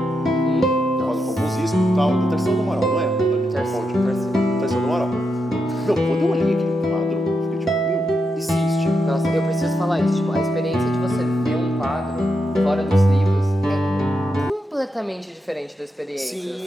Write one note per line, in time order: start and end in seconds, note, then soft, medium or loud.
0.00 1.31 C3 medium
0.00 0.62 E3 soft
0.00 0.99 C4 medium
0.25 0.62 E4 medium
0.62 1.21 C5 medium
1.00 1.36 E4 soft
1.36 3.53 A2 medium
1.72 2.82 F#3 soft
2.08 3.18 C4 medium
2.46 3.18 F#4 medium
2.82 3.41 C5 medium
3.19 3.57 F#4 medium
3.56 4.69 B2 medium
3.94 4.33 G3 medium
4.34 4.69 G3 soft
4.34 4.69 E4 medium
4.71 5.92 B2 medium
5.12 5.50 A3 soft
5.51 5.92 A3 soft
5.51 5.92 D#4 medium
5.96 8.44 E3 medium
6.40 7.67 G3 soft
6.83 7.67 E4 soft
7.26 8.07 G4 soft
7.67 8.33 E5 medium
8.08 8.48 G4 soft
8.49 10.70 E3 medium
8.85 9.98 G3 soft
9.25 9.84 E4 medium
9.61 10.74 D4 soft
9.99 10.74 G3 soft
10.35 10.73 E4 soft
10.73 11.79 B2 medium
11.10 11.44 A3 soft
11.45 11.78 A3 soft
11.45 11.78 D#4 medium
11.83 12.89 E2 medium
12.18 12.54 G3 medium
12.55 12.88 G3 soft
12.55 12.89 B3 medium
12.91 14.50 G2 medium
13.26 13.85 G3 medium
13.63 14.33 D3 medium
13.99 14.50 C3 soft
14.34 14.50 D3 medium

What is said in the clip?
Uhum. quadro famosíssimo, tal, da Tarsila do Amaral, não é? Ou da? Tarcísio. Tarsila do Amaral. Meu, quando eu olhei aquele quadro, fiquei tipo, meu, existe. Nossa, eu preciso falar isso. Tipo, a experiência de você ver um quadro fora dos livros, é completamente diferente da experiência, Sim.